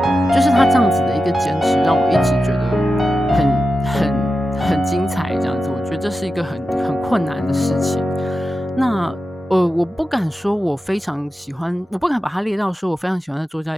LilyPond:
\new Staff \with { instrumentName = "Grand piano" } { \time 2/4 \key fis \major \tempo 4 = 45 << { gis''16 eis''16 fis''8. gis''16 fis''16 eis''16 | dis''8. fis''16 eis''4 | fis''4. r8 | <fis, cis ais cis' fis' ais'>2~ |
<fis, cis ais cis' fis' ais'>2 | } \\ { fis,8 <ais cis' fis'>4 <ais cis' fis'>8 | b,,8 <gis dis' gis'>8 cis,8 <gis cis' gis'>8 | fis,8 <ais cis' fis'>4 <ais cis' fis'>8 | r2 |
r2 | } >> }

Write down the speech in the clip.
就是他这样子的一个坚持，让我一直觉得很很很精彩。这样子，我觉得这是一个很很困难的事情。那。呃，我不敢说我非常喜欢，我不敢把它列到说我非常喜欢的作家。